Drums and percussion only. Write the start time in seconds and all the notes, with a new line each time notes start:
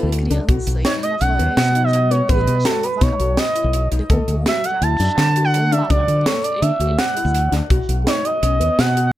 0.12 closed hi-hat
0.31 closed hi-hat
0.49 kick, closed hi-hat
0.67 closed hi-hat
0.85 snare, closed hi-hat
1.03 closed hi-hat
1.21 closed hi-hat
1.39 closed hi-hat
1.57 snare, closed hi-hat
1.75 closed hi-hat
1.93 closed hi-hat
2.11 closed hi-hat
2.29 kick, closed hi-hat
2.47 closed hi-hat
2.65 snare, closed hi-hat
2.83 closed hi-hat
3.01 kick, snare, closed hi-hat
3.20 closed hi-hat
3.37 snare, closed hi-hat
3.56 closed hi-hat
3.73 closed hi-hat
3.92 closed hi-hat
4.10 kick, closed hi-hat
4.28 closed hi-hat
4.46 snare, closed hi-hat
4.64 closed hi-hat
4.82 closed hi-hat
5.00 closed hi-hat
5.18 snare, closed hi-hat
5.36 closed hi-hat
5.54 closed hi-hat
5.72 closed hi-hat
5.90 kick, closed hi-hat
6.08 closed hi-hat
6.26 snare, closed hi-hat
6.44 closed hi-hat
6.62 closed hi-hat
6.80 closed hi-hat
6.99 snare, closed hi-hat
7.17 closed hi-hat
7.34 closed hi-hat
7.52 snare, closed hi-hat
7.70 kick, closed hi-hat
7.89 closed hi-hat
8.07 snare, closed hi-hat
8.25 closed hi-hat
8.43 closed hi-hat
8.61 closed hi-hat
8.79 snare, closed hi-hat
8.97 closed hi-hat